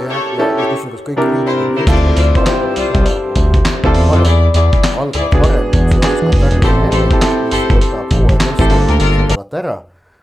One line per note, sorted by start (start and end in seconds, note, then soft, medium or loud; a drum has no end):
0.00 0.16 C#4 medium
0.00 0.17 E4 medium
0.00 0.17 G4 medium
0.00 0.17 A4 loud
0.09 0.28 G4 medium
0.09 0.28 A4 medium
0.09 0.29 C#5 medium
0.38 0.68 C#4 medium
0.38 0.68 E4 medium
0.38 0.69 G4 medium
0.38 0.69 A4 loud
0.57 0.70 G4 medium
0.57 0.70 A4 medium
0.57 0.70 C#5 medium
1.17 1.58 C3 medium
1.17 1.58 D4 medium
1.17 1.59 E4 medium
1.17 1.59 G4 medium
1.17 1.59 A#4 medium
1.46 1.59 E4 medium
1.46 1.59 A#4 medium
1.46 1.59 C5 medium
1.76 1.88 E4 medium
1.76 1.89 A#4 medium
1.76 1.86 C5 medium
1.87 2.11 D2 loud
1.87 2.15 C4 medium
1.87 2.15 E4 medium
1.87 2.06 F4 medium
1.87 2.15 F4 medium
1.87 2.15 A4 medium
1.87 2.07 C5 medium
1.87 2.07 D5 loud
1.87 kick loud
1.87 closed hi-hat medium
1.87 crash loud
1.87 tambourine medium
2.17 2.32 D2 loud
2.17 2.36 F4 medium
2.17 2.36 C5 medium
2.17 2.36 D5 medium
2.17 closed hi-hat medium
2.17 tambourine medium
2.35 2.42 C4 medium
2.35 2.42 E4 medium
2.35 2.42 F4 medium
2.35 2.43 C5 loud
2.35 kick loud
2.35 closed hi-hat soft
2.46 3.22 C4 medium
2.46 3.22 E4 medium
2.46 3.22 F4 medium
2.46 3.23 G4 loud
2.46 snare loud
2.46 clap loud
2.46 closed hi-hat medium
2.46 tambourine loud
2.76 2.84 C2 soft
2.76 2.96 F4 medium
2.76 2.96 C5 medium
2.76 2.96 D5 medium
2.76 closed hi-hat medium
2.76 tambourine medium
2.95 3.04 C2 medium
2.95 kick loud
2.95 closed hi-hat medium
3.06 closed hi-hat medium
3.06 tambourine medium
3.36 3.60 D2 medium
3.36 kick medium
3.36 closed hi-hat medium
3.36 tambourine medium
3.54 kick medium
3.54 closed hi-hat medium
3.65 snare loud
3.65 clap medium
3.65 closed hi-hat medium
3.65 tambourine medium
3.83 3.93 D2 medium
3.83 4.25 C4 loud
3.83 4.25 E4 medium
3.83 3.96 F4 medium
3.83 4.25 F4 medium
3.83 4.25 A4 loud
3.83 3.96 C5 medium
3.83 3.97 D5 medium
3.83 kick medium
3.94 4.10 E2 medium
3.94 open hi-hat medium
4.13 4.23 F2 loud
4.13 4.26 F4 medium
4.13 4.26 C5 medium
4.13 4.24 D5 medium
4.13 closed hi-hat medium
4.24 4.49 E2 loud
4.24 4.44 E4 medium
4.24 4.44 G#4 medium
4.24 4.44 D5 loud
4.24 closed hi-hat medium
4.24 tambourine medium
4.54 4.69 E2 loud
4.54 4.74 E4 medium
4.54 4.74 G#4 medium
4.54 4.74 D5 medium
4.54 closed hi-hat medium
4.54 tambourine medium
4.73 kick loud
4.73 closed hi-hat soft
4.84 snare loud
4.84 clap loud
4.84 closed hi-hat medium
4.84 tambourine loud
5.13 5.22 D2 soft
5.13 5.33 E4 medium
5.13 5.33 G#4 medium
5.13 5.33 D5 medium
5.13 closed hi-hat medium
5.13 tambourine medium
5.32 5.41 D2 medium
5.32 5.74 B3 medium
5.32 5.74 D4 medium
5.32 5.75 F#4 medium
5.32 5.75 G#4 medium
5.32 kick loud
5.32 closed hi-hat soft
5.44 kick loud
5.44 closed hi-hat medium
5.44 tambourine medium
5.73 5.97 E2 medium
5.73 kick medium
5.73 closed hi-hat medium
5.73 tambourine medium
5.92 kick medium
5.92 closed hi-hat medium
6.03 6.41 B3 medium
6.03 6.41 D4 medium
6.03 6.41 F#4 medium
6.03 6.41 G#4 loud
6.03 snare loud
6.03 clap loud
6.03 closed hi-hat medium
6.03 tambourine medium
6.22 6.31 E2 medium
6.32 6.48 F#1 medium
6.32 kick loud
6.32 open hi-hat medium
6.51 6.60 E1 loud
6.51 closed hi-hat medium
6.62 6.86 A1 loud
6.62 6.90 C4 medium
6.62 6.90 E4 medium
6.62 6.82 G4 medium
6.62 6.91 G4 medium
6.62 6.82 A4 medium
6.62 6.91 A4 loud
6.62 6.82 C5 loud
6.62 kick loud
6.62 closed hi-hat medium
6.62 tambourine medium
6.92 7.07 A1 medium
6.92 7.11 G4 medium
6.92 7.11 A4 medium
6.92 7.12 C5 medium
6.92 closed hi-hat medium
6.92 tambourine medium
7.10 7.17 C4 medium
7.10 7.17 E4 medium
7.10 7.18 G4 medium
7.10 7.18 A4 medium
7.10 kick loud
7.10 closed hi-hat soft
7.21 7.97 C4 medium
7.21 7.97 E4 medium
7.21 7.98 G4 medium
7.21 7.98 A4 loud
7.21 snare loud
7.21 clap loud
7.21 closed hi-hat medium
7.21 tambourine loud
7.51 7.59 G1 soft
7.51 7.71 G4 medium
7.51 7.71 A4 medium
7.51 7.71 C5 loud
7.51 closed hi-hat medium
7.51 tambourine medium
7.70 7.79 G1 medium
7.70 kick loud
7.70 closed hi-hat soft
7.81 closed hi-hat medium
7.81 tambourine medium
8.11 8.35 A1 loud
8.11 kick medium
8.11 closed hi-hat medium
8.11 tambourine medium
8.29 kick medium
8.29 closed hi-hat soft
8.40 snare loud
8.40 clap loud
8.40 closed hi-hat medium
8.40 tambourine medium
8.58 8.68 A1 medium
8.58 8.70 C4 medium
8.58 8.70 E4 medium
8.58 8.71 G4 medium
8.58 8.70 G4 medium
8.58 8.72 A4 medium
8.58 8.69 A4 loud
8.58 8.72 C5 medium
8.58 kick medium
8.70 8.85 G1 loud
8.70 9.36 A#3 medium
8.70 9.36 D4 medium
8.70 9.36 F4 medium
8.70 9.36 A4 loud
8.70 open hi-hat medium
8.88 8.98 D2 medium
8.88 8.98 F4 medium
8.88 8.99 G4 medium
8.88 8.99 A#4 medium
8.88 closed hi-hat medium
8.99 9.24 G1 loud
8.99 9.19 F4 medium
8.99 9.19 G4 medium
8.99 9.20 A#4 loud
8.99 closed hi-hat medium
8.99 tambourine medium
9.29 9.36 G1 loud
9.29 9.36 F4 medium
9.29 9.36 G4 medium
9.29 9.36 A#4 medium
9.29 closed hi-hat medium
9.29 tambourine medium